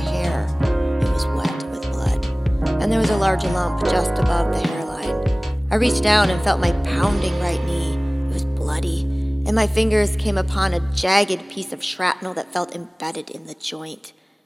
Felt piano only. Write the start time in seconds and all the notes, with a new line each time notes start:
Already playing: D#3 C#4 D#4 F4 C#5 G#5
0.06 D#5
0.60 C#3 C#4 D#4
0.65 F4 C5
2.62 D#3 C#4 D#4
2.66 F4 D#5
3.05 C#5 F5
3.27 F5 G#5
3.44 A#5
3.67 G#5 C6
3.81 G#3 D#4 F#4 A#4
3.86 B4 C#5
4.45 G#3 D#4 F#4 A#4
4.50 B4 C#5
5.02 G#3 D#4 F#4 A#4
5.07 B4 C#5
5.81 C#3 G#3 D#4
5.86 F4 B4
6.26 F5 G#5
6.63 C#5 F5
6.86 B4 D#5
6.92 C#3
6.97 G#3
7.04 D#4
7.10 F4
7.16 C5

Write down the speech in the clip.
hair. It was wet with blood, and there was a large lump just above the hairline. I reached down and felt my pounding right knee. It was bloody, and my fingers came upon a jagged piece of shrapnel that felt embedded in the joint.